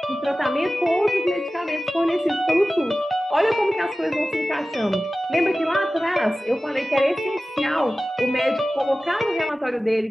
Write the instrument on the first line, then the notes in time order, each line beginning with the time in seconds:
clean electric guitar
0.03 D5
0.25 F#5
0.45 D5
0.65 B4
0.86 A4
1.08 B4
1.27 C#5
1.48 A4
1.68 B4
1.88 C#5
2.09 D5
2.30 F#5
2.49 B4
2.70 E5
2.91 D5
3.11 F#5
3.30 D5
3.52 A#4
3.72 A4
3.92 A#4
4.12 C5
4.33 A4
4.53 A#4
4.74 D5
4.93 D5
5.13 F#5
5.34 B4
5.55 E5
5.75 D5
5.96 F#5
6.16 D5
6.36 B4
6.57 A4
6.77 B4
6.97 C#5
7.17 A4
7.37 B4
7.58 C#5
7.78 D5
7.98 F#5
8.19 B4
8.39 E5
8.59 D5
8.80 F#5
9.00 D5
9.21 A#4
9.39 A4